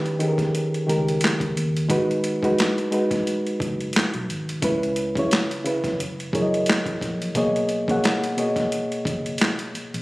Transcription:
0.00 0.19 D#3 loud
0.00 0.20 C#4 medium
0.00 0.21 G4 medium
0.00 1.91 B4 loud
0.06 closed hi-hat soft
0.19 0.82 D#3 medium
0.19 0.82 C#4 medium
0.19 0.83 G4 medium
0.19 0.28 G#4 medium
0.19 closed hi-hat medium
0.28 0.86 A#4 medium
0.38 kick medium
0.38 snare soft
0.38 closed hi-hat soft
0.55 closed hi-hat medium
0.74 closed hi-hat soft
0.87 1.19 C#2 medium
0.87 1.81 D#3 medium
0.87 1.82 C#4 medium
0.87 1.82 G4 medium
0.87 1.83 A#4 medium
0.87 closed hi-hat medium
1.09 closed hi-hat soft
1.21 snare medium
1.21 closed hi-hat medium
1.25 clap medium
1.40 1.54 C#2 medium
1.40 kick medium
1.40 closed hi-hat soft
1.56 1.87 D#2 medium
1.56 closed hi-hat medium
1.77 closed hi-hat soft
1.89 2.54 G#1 loud
1.89 2.37 G#3 loud
1.89 2.38 D#4 medium
1.89 2.38 F#4 medium
1.89 2.39 B4 loud
1.89 kick medium
1.89 closed hi-hat medium
2.11 closed hi-hat soft
2.24 closed hi-hat medium
2.43 2.88 G#3 medium
2.43 2.88 D#4 medium
2.43 2.88 F#4 medium
2.43 2.89 B4 medium
2.43 kick medium
2.43 closed hi-hat soft
2.59 snare loud
2.59 clap medium
2.59 closed hi-hat medium
2.78 closed hi-hat soft
2.91 4.17 G#3 medium
2.91 4.18 D#4 medium
2.91 4.18 F#4 medium
2.91 4.18 B4 medium
2.91 closed hi-hat medium
3.11 kick medium
3.11 snare soft
3.11 closed hi-hat soft
3.27 closed hi-hat medium
3.47 closed hi-hat soft
3.60 3.92 F#1 medium
3.60 kick medium
3.60 closed hi-hat medium
3.81 closed hi-hat soft
3.93 snare loud
3.93 closed hi-hat medium
3.97 clap medium
4.14 4.27 B1 medium
4.14 closed hi-hat soft
4.29 4.60 G#1 medium
4.29 closed hi-hat medium
4.49 closed hi-hat soft
4.62 5.27 C#2 medium
4.62 5.10 C#3 medium
4.62 5.11 C#4 loud
4.62 5.11 E4 medium
4.62 5.12 B4 loud
4.62 kick loud
4.62 closed hi-hat medium
4.83 closed hi-hat soft
4.96 closed hi-hat medium
5.15 5.61 C#3 medium
5.15 5.61 C#4 medium
5.15 5.62 E4 medium
5.15 5.62 C#5 medium
5.15 kick medium
5.15 closed hi-hat soft
5.31 snare loud
5.31 clap medium
5.31 closed hi-hat medium
5.51 closed hi-hat soft
5.65 5.99 C#3 medium
5.65 5.99 C#4 medium
5.65 6.00 E4 medium
5.65 6.00 B4 medium
5.65 closed hi-hat medium
5.84 kick medium
5.84 snare soft
5.84 closed hi-hat soft
6.00 6.30 F#1 medium
6.00 closed hi-hat medium
6.20 closed hi-hat soft
6.33 6.65 F#1 medium
6.33 7.27 F#3 medium
6.33 7.27 E4 medium
6.33 7.27 G#4 medium
6.33 7.28 A#4 medium
6.33 6.41 C#5 medium
6.33 kick medium
6.33 closed hi-hat medium
6.42 7.32 D#5 medium
6.54 closed hi-hat soft
6.66 snare medium
6.66 closed hi-hat medium
6.70 clap medium
6.86 muted fingered electric bass stroke soft
6.86 kick medium
6.86 closed hi-hat soft
7.01 7.33 A#1 medium
7.01 kick medium
7.01 snare soft
7.01 closed hi-hat medium
7.22 closed hi-hat soft
7.35 7.99 B1 medium
7.35 7.83 B2 medium
7.35 7.83 A#3 medium
7.35 7.84 G#4 medium
7.35 7.84 C#5 medium
7.35 7.84 D#5 loud
7.35 kick loud
7.35 closed hi-hat medium
7.56 closed hi-hat soft
7.69 closed hi-hat medium
7.88 8.33 B2 medium
7.88 8.33 A#3 medium
7.88 8.34 G#4 medium
7.88 8.34 C#5 medium
7.88 8.34 F#5 medium
7.88 kick medium
7.88 closed hi-hat soft
8.04 snare loud
8.04 clap medium
8.04 closed hi-hat medium
8.24 closed hi-hat soft
8.37 9.63 B2 medium
8.37 9.63 A#3 medium
8.37 9.63 G#4 medium
8.37 9.64 C#5 medium
8.37 9.64 D#5 medium
8.37 closed hi-hat medium
8.56 kick medium
8.56 snare soft
8.56 closed hi-hat soft
8.72 closed hi-hat medium
8.92 closed hi-hat soft
9.05 9.37 F#1 medium
9.05 kick medium
9.05 closed hi-hat medium
9.26 closed hi-hat soft
9.38 snare medium
9.38 closed hi-hat medium
9.42 clap medium
9.59 closed hi-hat soft
9.74 muted fingered electric bass stroke soft
9.74 closed hi-hat medium
9.94 10.02 A#1 medium
9.94 closed hi-hat soft

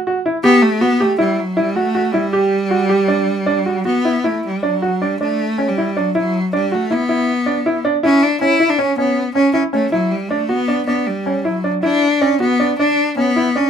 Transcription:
0.07 0.17 F#4 medium
0.26 0.36 E4 medium
0.43 0.64 B3 loud
0.43 0.65 G4 medium
0.62 0.83 A3 medium
0.81 1.03 B3 loud
0.81 0.92 F#4 medium
1.00 1.19 A3 medium
1.00 1.11 G4 medium
1.18 1.41 G3 medium
1.18 1.40 E4 medium
1.40 1.60 F#3 medium
1.57 1.77 G3 medium
1.57 1.68 E4 medium
1.76 2.14 A3 medium
1.76 1.87 F#4 medium
1.95 2.06 F#4 medium
2.12 3.85 G3 medium
2.12 2.24 E4 medium
2.33 2.54 G4 medium
2.71 2.81 F#4 medium
2.89 3.00 G4 medium
3.08 3.30 D4 medium
3.46 3.58 D4 medium
3.66 3.77 F#4 medium
3.85 4.28 B3 medium
3.85 3.96 F#4 medium
4.05 4.16 E4 medium
4.24 4.45 A3 medium
4.24 4.46 E4 medium
4.46 4.65 G3 medium
4.63 5.04 F#3 medium
4.63 4.74 D4 medium
4.82 4.93 F#4 medium
5.02 5.20 G3 medium
5.02 5.12 D4 medium
5.20 5.70 A3 medium
5.20 5.42 D4 medium
5.58 5.69 C#4 medium
5.68 5.99 G3 medium
5.78 5.88 E4 medium
5.97 6.16 F#3 medium
5.97 6.07 D4 medium
6.15 6.51 F#3 medium
6.15 6.36 E4 medium
6.53 6.76 G3 medium
6.53 6.64 D4 medium
6.72 6.95 A3 medium
6.72 6.82 F#4 medium
6.91 7.86 B3 medium
6.91 7.01 E4 medium
7.09 7.30 E4 medium
7.46 7.57 D4 medium
7.66 7.77 E4 medium
7.85 7.95 D4 medium
8.03 8.24 C#4 loud
8.03 8.25 E4 medium
8.23 8.40 D4 medium
8.41 8.52 C#4 medium
8.41 8.71 E4 medium
8.60 8.71 E4 medium
8.70 8.80 D4 medium
8.78 8.89 C#4 medium
8.78 8.97 C#4 medium
8.98 9.33 B3 medium
8.98 9.19 C#4 medium
9.35 9.53 C#4 medium
9.35 9.46 C#4 medium
9.54 9.62 C#4 medium
9.54 9.65 E4 medium
9.73 9.91 A3 medium
9.73 9.84 C#4 medium
9.92 10.13 F#3 medium
9.92 10.14 E4 medium
10.12 10.30 G3 medium
10.29 10.51 A3 medium
10.29 10.41 D4 medium
10.49 10.86 B3 medium
10.49 10.60 F#4 medium
10.68 10.79 D4 medium
10.86 11.08 B3 medium
10.86 11.09 D4 medium
11.07 11.48 G3 medium
11.26 11.37 C#4 medium
11.45 11.74 F#3 medium
11.45 11.56 E4 medium
11.64 11.75 D4 medium
11.83 12.23 D4 medium
11.83 12.05 E4 medium
12.21 12.40 C#4 medium
12.21 12.32 D4 medium
12.40 12.76 B3 medium
12.40 12.51 F#4 medium
12.60 12.71 D4 medium
12.79 13.14 D4 medium
12.79 13.01 D4 medium
13.17 13.59 B3 medium
13.17 13.28 C#4 medium
13.36 13.47 E4 medium
13.56 13.69 C#4 medium
13.56 13.66 D4 medium

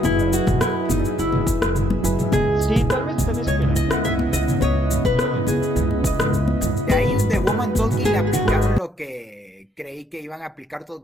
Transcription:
0.00 0.40 F#1 medium
0.00 2.03 F#3 medium
0.00 2.29 F#3 medium
0.00 0.03 E4 medium
0.00 2.29 E4 medium
0.00 1.43 E4 medium
0.00 0.05 G#4 medium
0.00 2.29 G#4 medium
0.00 2.29 B4 medium
0.00 2.34 D#5 medium
0.00 mid tom medium
0.00 high conga medium
0.04 0.34 E4 medium
0.04 1.44 G#4 medium
0.04 1.45 B4 medium
0.04 shaker soft
0.19 shaker soft
0.33 0.59 F#4 medium
0.33 shaker medium
0.47 0.57 E1 medium
0.47 kick loud
0.47 mid tom medium
0.47 high conga medium
0.47 low conga medium
0.47 shaker soft
0.61 0.91 E4 medium
0.61 cross-stick medium
0.61 shaker soft
0.89 1.00 F#1 medium
0.89 1.19 D#4 medium
0.89 mid tom medium
0.89 high conga medium
0.89 shaker medium
1.05 shaker soft
1.18 1.54 F#1 medium
1.18 1.72 E4 medium
1.18 shaker soft
1.32 mid tom medium
1.32 high conga medium
1.47 kick loud
1.47 shaker medium
1.62 1.97 F#1 medium
1.62 cross-stick medium
1.62 shaker soft
1.76 mid tom medium
1.76 shaker soft
1.90 high conga medium
1.90 low conga medium
2.03 2.14 F#1 medium
2.03 2.29 F#3 medium
2.03 2.29 E4 medium
2.03 2.30 G#4 medium
2.03 2.30 B4 medium
2.03 shaker medium
2.19 mid tom medium
2.19 shaker soft
2.30 2.69 C#2 medium
2.30 3.86 C#3 medium
2.30 6.86 C#3 medium
2.30 3.87 B3 medium
2.30 6.86 B3 medium
2.30 6.86 E4 medium
2.30 3.88 E4 medium
2.30 3.15 G#4 loud
2.30 6.86 D#5 medium
2.30 kick loud
2.30 mid tom medium
2.30 high conga medium
2.30 shaker soft
2.36 3.89 D#5 medium
2.62 shaker medium
2.76 2.85 B1 medium
2.76 kick loud
2.76 mid tom medium
2.76 high conga medium
2.76 low conga medium
2.76 shaker soft
2.90 cross-stick medium
2.90 shaker soft
3.18 3.29 C#2 medium
3.18 kick medium
3.18 mid tom medium
3.18 high conga medium
3.18 shaker medium
3.34 shaker soft
3.47 3.83 C#2 medium
3.47 3.55 C#5 loud
3.47 shaker soft
3.62 mid tom medium
3.62 high conga medium
3.76 4.04 D#5 medium
3.76 shaker medium
3.88 4.26 C#2 medium
3.88 4.57 C#3 medium
3.88 4.58 B3 medium
3.88 4.59 E4 medium
3.88 cross-stick medium
3.88 shaker soft
3.93 4.59 F#5 medium
4.04 4.12 E5 loud
4.04 mid tom medium
4.04 shaker soft
4.19 high conga medium
4.33 4.43 C#2 medium
4.33 4.41 D#5 loud
4.33 shaker medium
4.48 mid tom medium
4.48 shaker soft
4.59 4.97 C#2 medium
4.59 6.00 C#3 medium
4.59 6.01 B3 medium
4.59 6.01 E4 medium
4.59 5.05 C#5 loud
4.59 high conga medium
4.59 shaker soft
4.64 6.02 D#5 loud
4.90 mid tom medium
4.90 shaker medium
5.05 5.14 B1 medium
5.05 5.48 B4 medium
5.05 kick loud
5.05 high conga medium
5.05 low conga medium
5.05 shaker soft
5.19 cross-stick medium
5.19 shaker soft
5.34 mid tom medium
5.47 5.57 C#2 medium
5.47 6.01 G#4 medium
5.47 high conga medium
5.47 shaker medium
5.63 shaker soft
5.76 6.11 C#2 medium
5.76 mid tom medium
5.76 shaker soft
5.91 high conga medium
6.01 6.85 C#3 medium
6.01 6.86 B3 medium
6.01 6.87 E4 medium
6.01 kick loud
6.01 shaker medium
6.07 6.88 D#5 medium
6.19 6.54 C#2 medium
6.19 cross-stick medium
6.19 mid tom medium
6.19 shaker soft
6.34 shaker soft
6.48 high conga medium
6.61 6.71 C#2 medium
6.61 mid tom medium
6.61 shaker medium
6.77 shaker soft
6.87 7.26 G#1 medium
6.87 8.43 G#3 medium
6.87 8.78 G#3 medium
6.87 8.44 D#4 medium
6.87 8.78 F#4 medium
6.87 8.45 F#4 medium
6.87 8.78 B4 medium
6.87 8.05 B4 loud
6.87 kick loud
6.87 high conga medium
6.87 shaker soft
6.93 8.46 B4 medium
7.05 mid tom medium
7.19 shaker medium
7.33 7.43 F#1 medium
7.33 kick medium
7.33 high conga medium
7.33 low conga medium
7.33 shaker soft
7.47 cross-stick medium
7.47 mid tom medium
7.47 shaker soft
7.75 7.86 G#1 medium
7.75 kick medium
7.75 high conga medium
7.75 shaker medium
7.91 mid tom medium
7.91 shaker soft
8.04 8.40 G#1 medium
8.04 8.11 G#4 loud
8.04 shaker soft
8.19 high conga medium
8.27 8.33 G#4 medium
8.33 8.78 F#4 loud
8.33 mid tom medium
8.33 shaker medium
8.45 8.78 G#1 medium
8.45 8.78 G#3 medium
8.45 8.78 D#4 medium
8.45 8.78 F#4 medium
8.45 cross-stick medium
8.45 shaker soft
8.51 8.78 D#5 medium
8.62 shaker soft

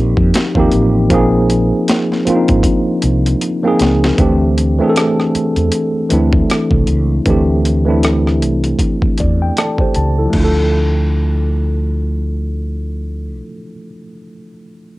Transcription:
0.00 0.13 A#1 medium
0.00 0.28 F3 medium
0.00 0.28 A#3 medium
0.00 0.29 C4 medium
0.00 0.29 D#4 medium
0.00 0.30 G4 medium
0.17 0.30 F2 loud
0.17 kick medium
0.34 snare loud
0.34 closed hi-hat medium
0.55 0.68 D#2 medium
0.55 1.01 F3 medium
0.55 1.01 A#3 medium
0.55 1.02 C4 medium
0.55 1.02 D#4 medium
0.55 kick medium
0.60 1.03 G4 medium
0.72 1.11 A1 medium
0.72 closed hi-hat medium
1.10 1.71 A#1 loud
1.10 2.06 F3 medium
1.10 2.07 A#3 medium
1.10 2.07 C4 medium
1.10 2.08 D#4 medium
1.10 kick medium
1.10 closed hi-hat medium
1.14 2.08 G#4 medium
1.50 closed hi-hat medium
1.88 snare loud
1.88 closed hi-hat medium
2.12 snare soft
2.25 3.36 F3 medium
2.25 3.36 A#3 medium
2.25 3.37 C4 medium
2.25 2.35 D4 medium
2.25 muted fretless electric bass stroke soft
2.25 closed hi-hat medium
2.30 3.38 F4 medium
2.35 3.41 D#4 medium
2.48 2.61 G#1 medium
2.48 kick medium
2.48 closed hi-hat soft
2.63 kick medium
2.63 closed hi-hat medium
3.02 3.33 C2 medium
3.02 closed hi-hat medium
3.26 closed hi-hat soft
3.41 closed hi-hat medium
3.63 4.09 F3 medium
3.63 4.09 A#3 medium
3.63 4.10 C4 medium
3.63 4.10 D#4 medium
3.68 4.11 G#4 medium
3.80 4.10 C#2 medium
3.80 snare medium
3.80 closed hi-hat medium
4.04 snare medium
4.17 4.79 D2 medium
4.17 4.66 E3 medium
4.17 4.66 A3 medium
4.17 4.67 C4 medium
4.17 4.67 D4 medium
4.17 kick medium
4.17 closed hi-hat medium
4.22 4.68 G4 medium
4.58 closed hi-hat medium
4.79 5.85 E3 medium
4.79 5.85 A3 medium
4.79 5.86 C4 medium
4.79 5.86 D4 medium
4.83 4.86 G#4 medium
4.89 5.90 A4 medium
4.96 cross-stick loud
4.96 closed hi-hat medium
5.20 cross-stick soft
5.35 muted fretless electric bass stroke soft
5.35 closed hi-hat medium
5.56 5.69 E2 medium
5.56 closed hi-hat soft
5.72 closed hi-hat medium
6.09 6.41 D2 medium
6.09 7.06 E3 medium
6.09 7.06 A3 medium
6.09 7.07 C4 medium
6.09 7.07 D4 medium
6.09 closed hi-hat medium
6.14 7.08 E4 medium
6.33 kick medium
6.50 cross-stick medium
6.50 closed hi-hat medium
6.71 6.84 C2 medium
6.71 kick medium
6.87 7.18 C#2 medium
6.87 closed hi-hat medium
7.26 8.43 D2 medium
7.26 7.74 E3 medium
7.26 7.74 A3 medium
7.26 7.75 C4 medium
7.26 7.75 D4 medium
7.26 kick medium
7.26 closed hi-hat medium
7.30 7.76 G4 medium
7.65 closed hi-hat medium
7.85 8.92 E3 medium
7.85 8.92 A3 medium
7.85 8.93 C4 medium
7.85 8.94 D4 medium
7.90 8.94 E4 medium
8.03 cross-stick medium
8.03 closed hi-hat medium
8.27 cross-stick soft
8.42 8.72 C2 medium
8.42 closed hi-hat medium
8.64 closed hi-hat soft
8.79 kick medium
8.79 closed hi-hat medium
9.02 kick medium
9.17 9.50 E2 medium
9.17 9.40 D5 medium
9.17 kick medium
9.17 closed hi-hat medium
9.42 9.56 G5 medium
9.57 9.79 A4 soft
9.57 9.79 D5 medium
9.57 9.93 A5 medium
9.57 cross-stick medium
9.57 closed hi-hat medium
9.78 10.17 G4 soft
9.78 10.16 C5 medium
9.78 kick medium
9.94 10.26 C#2 medium
9.94 10.31 A5 medium
9.94 closed hi-hat medium
10.19 10.55 E4 soft
10.19 10.43 A4 medium
10.26 13.31 F3 medium
10.30 13.40 D2 medium
10.30 13.36 A3 medium
10.30 kick medium
10.30 crash medium
10.35 13.41 D4 medium
10.39 13.45 F4 medium
10.44 13.50 A4 medium

